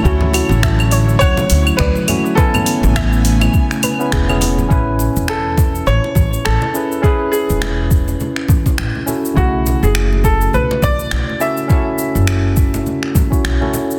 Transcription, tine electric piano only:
X:1
M:4/4
L:1/16
Q:"Swing 16ths" 1/4=103
K:A
V:1 name="Tine electric piano"
[A,CEF]12- [A,CEF]2 [A,CEF]2 | [B,CEg]8- [B,CEg]3 [B,CEB]2 [B,CEG]3 | [CEBg]12- [CEBg]2 [CEGB]2 | [CEGB]12- [CEGB]2 [CEFA]2 |
[C,A,EF]12- [C,A,EF]2 [CEFA]2 | [CEFA]8- [CEFA]3 [CEFc]2 [CEFA]3 |]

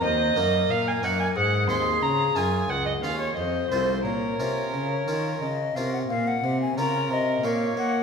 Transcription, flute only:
X:1
M:3/4
L:1/16
Q:1/4=90
K:Bbm
V:1 name="Flute"
c2 B6 A4- | A6 z2 c4 | d4 d4 e2 f g | f g2 a b2 e2 f2 g2 |]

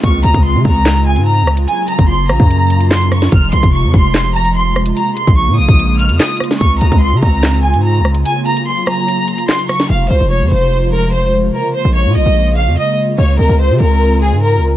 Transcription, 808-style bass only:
X:1
M:4/4
L:1/16
Q:1/4=146
K:Fphr
V:1 name="808-style bass" clef=bass
D,,2 D,, D,,2 D, D,,4- D,, A,,2- A,,/2 D,,2- D,,/2 | z3 G,,,3 B,,, G,,8- G,, | F,,,2 C,, F,,,2 F,, F,,,8- F,,,2 | z3 B,,,2 B,, B,,, B,,,4 F,, z4 |
D,,2 D,, D,,2 D, D,,4- D,, A,,2- A,,/2 D,,2- D,,/2 | z16 | F,,,2 C,, F,,,2 F,, F,,,8- F,,,2 | z3 B,,,2 B,, B,,, B,,,4 F,, z4 |
D,,2 D,, D,,2 D, D,,4- D,, A,,2- A,,/2 D,,2- D,,/2 |]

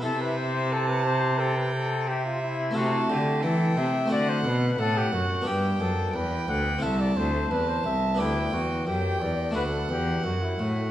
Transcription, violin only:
X:1
M:4/4
L:1/8
Q:1/4=88
K:C
V:1 name="Violin"
e2 a2 g2 e2 | [K:G] a2 g2 f2 f2 | g2 g2 a2 a2 | g2 g2 f4 |]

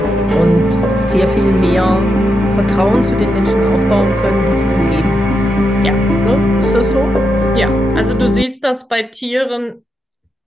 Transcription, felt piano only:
X:1
M:4/4
L:1/8
Q:1/4=114
K:Am
V:1 name="Felt piano"
G, A C c G C E G, | G, G, G E G, A C c | G C E G, G, G, G E | G, A C c G C E G, |]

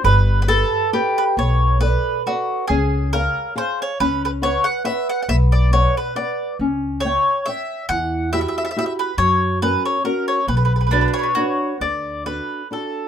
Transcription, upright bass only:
X:1
M:3/4
L:1/8
Q:"Swing" 1/4=138
K:G
V:1 name="Upright bass" clef=bass
G,,,4 z2 | [K:Bm] B,,,4 z2 | C,,4 z2 | C,,4 z2 |
B,,,4 z2 | C,,4 z2 | E,,4 z2 | F,,4 z2 |
B,,,4 z2 | [K:D] D,,4 z2 |]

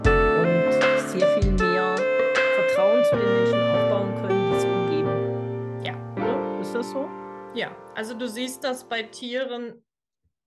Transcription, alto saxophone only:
X:1
M:4/4
L:1/8
Q:"Swing 16ths" 1/4=78
K:Bb
V:1 name="Alto saxophone"
A c c d A c c d | B d z G3 z2 | z8 |]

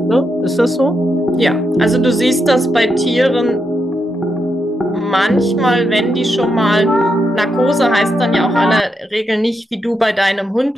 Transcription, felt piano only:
X:1
M:4/4
L:1/8
Q:"Swing 16ths" 1/4=136
K:Fdor
V:1 name="Felt piano"
[F,EA]8 | [F,EA]8- | [F,EA]8 | [G,FB]8- |
[G,FB]8 |]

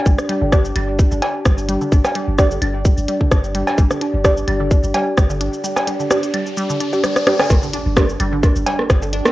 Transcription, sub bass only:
X:1
M:4/4
L:1/16
Q:"Swing 16ths" 1/4=129
K:Cdor
V:1 name="Sub bass" clef=bass
G,,, z2 G,,,3 G,,,3 G,,, z2 G,,,3 z | G,,, z2 G,,,3 G,,,3 G,,, z2 G,,,3 z | G,,, z2 G,,,3 G,,,3 G,,, z2 G,,,3 z | z16 |
G,,, z2 G,,,3 G,,,3 G,,, z2 G,,,3 z |]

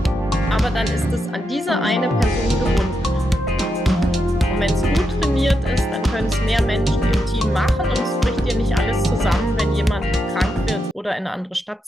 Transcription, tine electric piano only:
X:1
M:4/4
L:1/8
Q:"Swing 16ths" 1/4=110
K:Fdor
V:1 name="Tine electric piano"
[F,B,DG]4- [F,B,DG] z [F,B,DG] [F,B,DG] | [A,Eg]4- [A,Eg] [F,A,Eg]3 | [F,A,Eg]4- [F,A,Eg] [F,A,Eg]2 z | [F,B,DG]4- [F,B,DG] [F,B,DG]3 |
[F,B,DG]4- [F,B,DG] [F,B,DG]3 |]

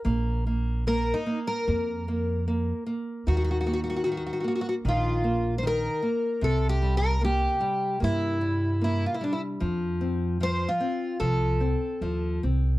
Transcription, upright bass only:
X:1
M:4/4
L:1/8
Q:1/4=75
K:Fphr
V:1 name="Upright bass" clef=bass
B,,,4 F,,4 | E,,4 B,,,4 | C,,4 =G,,4 | F,,4 C,,2 E,, C,, |]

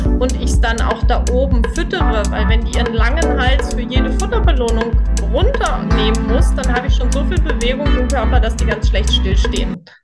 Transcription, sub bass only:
X:1
M:4/4
L:1/16
Q:1/4=123
K:Bphr
V:1 name="Sub bass" clef=bass
z3 B,,,3 B,,, z2 B,,,3 B,,, z F,,, z | B,,,3 B,,,3 B,,, z2 B,,,3 B,,, z F,,, z | A,,,3 A,,,3 A,,, z2 A,,,3 A,,, z E,,, z | A,,,3 A,,,3 A,,, z2 A,,,3 A,,, z E,,, z |
B,,,3 B,,,3 B,,, z2 B,,,3 B,,, z F,,, z |]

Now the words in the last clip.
und ich es dann auch da oben füttere, weil wenn die ihren langen Hals für jede Futterbelohnung runternehmen muss, dann habe ich schon so viel Bewegung im Körper, dass die ganz schlecht stillstehen